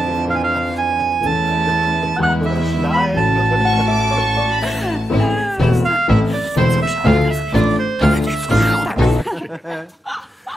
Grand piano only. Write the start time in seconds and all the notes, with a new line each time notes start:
Already playing: F2 D3 F3 A3 D4 F5
1.22 E2 E3 A3 C#4 A4
2.18 E2 E3 G#3 B3 G#4
3.14 A1 A2 E3 A3 C#4 F#4
5.10 A1 A2 E3 A3 C4 A4
5.59 E1 E2 E3 A3 C4 A4
6.08 A1 A2 E3 A3 C4 A4
6.56 E1 E2 E3 A3 C4 A4
7.05 D2 D3 F3 A3 D4 A4
7.54 A1 A2 F3 A3 D4 A4
8.03 D2 D3 F3 A3 D4 A4
8.50 A1 A2 F3 A3 D4 A4
8.98 B1 B2 F#3 B3 D#4 A4